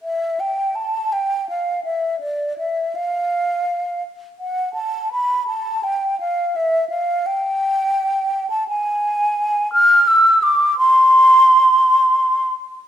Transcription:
\new Staff \with { instrumentName = "Flute" } { \time 3/4 \key g \mixolydian \tempo 4 = 84 e''8 g''8 a''8 g''8 f''8 e''8 | d''8 e''8 f''4. r8 | fis''8 a''8 b''8 a''8 g''8 f''8 | e''8 f''8 g''4.~ g''16 a''16 |
\key c \major gis''4. f'''8 e'''8 d'''8 | c'''2~ c'''8 r8 | }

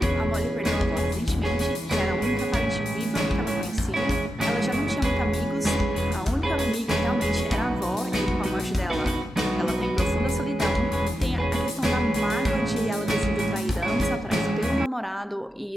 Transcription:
<<
  \new Staff \with { instrumentName = "Clean electric guitar" } { \time 4/4 \key e \major \tempo 4 = 97 <e b cis' gis'>4 <e b cis' gis'>8 <e b cis' gis'>8. <b cis' gis'>16 <e b cis' gis'>8 <e b cis' gis'>8 <e b cis' gis'>16 <b cis' gis'>16 | <a, e gis cis' e'>4 <a, e gis cis' e'>8 <e gis cis' e'>8. <gis cis' e'>16 <e gis cis' e'>8 <a, e gis cis' e'>8 <e gis cis' e'>16 <gis cis' e'>16 | <e gis cis' gis' b'>4 <e gis cis' gis' b'>8 <gis cis' gis' b'>8. <cis' gis' b'>16 <gis cis' gis' b'>8 <e gis cis' gis' b'>8 <gis cis' gis' b'>16 <cis' gis' b'>16 | <b, fis b dis' fis' b'>4 <b, fis b dis' fis' b'>8 <b dis' fis' b'>8. <b dis' fis' b'>16 <b dis' fis' b'>8 <b, fis b dis' fis' b'>8 <b dis' fis' b'>16 <b dis' fis' b'>16 |
<e gis cis' gis' b'>4 <e gis cis' gis' b'>8 <gis cis' gis' b'>8. <cis' gis' b'>16 <gis cis' gis' b'>8 <e gis cis' gis' b'>8 <gis cis' gis' b'>16 <cis' gis' b'>16 | <a, e gis cis' e'>4 <a, e gis cis' e'>8 <e gis cis' e'>8. <gis cis' e'>16 <e gis cis' e'>8 <a, e gis cis' e'>8 <e gis cis' e'>16 <gis cis' e'>16 | }
  \new Staff \with { instrumentName = "Picked electric bass" } { \clef bass \time 4/4 \key e \major e,,4 e,,8 e,,8 e,,4 e,,8 gis,,8 | a,,4 a,,8 a,,8 a,,4 a,,8 fis,,8 | e,,4 e,,8 e,,8 e,,4 e,,8 e,,8 | b,,4 b,,8 b,,8 b,,4 b,,8 b,,8 |
e,,4 e,,8 e,,8 e,,4 e,,8 b,,8 | a,,4 a,,8 a,,8 a,,4 a,,8 dis,8 | }
  \new DrumStaff \with { instrumentName = "Drums" } \drummode { \time 4/4 <hh bd>8 hh8 <hh sn>16 bd16 hh16 hh16 <hh bd>16 sn16 hh16 hh16 <hh sn>8 hh16 hh16 | <hh bd>8 hh16 hh16 <hh sn>16 bd16 hh16 hh16 <hh bd>16 sn16 <hh bd>8 <hh sn>8 hh8 | <hh bd>8 hh8 <hh sn>16 bd16 hh16 hh16 <hh bd>8 hh16 hh16 <hh sn>8 hh16 hh16 | <hh bd>8 hh16 hh16 <hh sn>16 bd16 hh16 hh16 <hh bd>16 sn16 <hh bd>8 <hh sn>8 hh8 |
<hh bd>8 hh8 <hh sn>16 bd16 hh16 hh16 <hh bd>8 hh16 hh16 <hh sn>8 hh16 hh16 | <hh bd>8 hh16 hh16 <hh sn>16 bd16 hh16 hh16 <hh bd>16 sn16 <hh bd>8 <hh sn>8 hh8 | }
>>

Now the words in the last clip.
A Molly perdeu a avó recentemente, que era a única parente viva que ela conhecia. Ela já não tinha muitos amigos, a única amiga realmente era a avó, e com a morte dela, ela tem profunda solidão. Tem a questão da mágoa de ela ter sido traída anos atrás pelo namorado e